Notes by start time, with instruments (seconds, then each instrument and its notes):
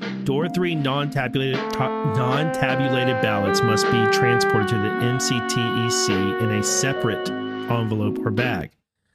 Already playing: tine electric piano G3 C4 C#4 F4
0.01 upright bass C2, snare
0.38 upright bass D2, tine electric piano A3 C4 D4, brush sweep
0.43 tine electric piano F5
1.53 tenor saxophone A3, brush sweep, snare, hi-hat pedal
2.31 snare
2.36 tenor saxophone C4
2.69 upright bass A1, brush sweep, snare
3.46 tine electric piano G3 D4 A4, tenor saxophone G4
3.83 brush sweep, snare, hi-hat pedal
4.61 tenor saxophone F#4
4.91 tine electric piano A#3
4.96 upright bass D#2, tine electric piano C#4 F5, brush sweep
5.03 tine electric piano F#4
6.09 tine electric piano A#4, brush sweep, snare, hi-hat pedal
6.40 tine electric piano C5
6.49 upright bass C#2
6.69 tine electric piano C#5
6.87 upright bass G1
6.96 tine electric piano D#5
7.24 upright bass G#1, brush sweep
8.00 tine electric piano A#3 C4 D#4
8.05 tine electric piano F#4
8.37 brush sweep, snare, hi-hat pedal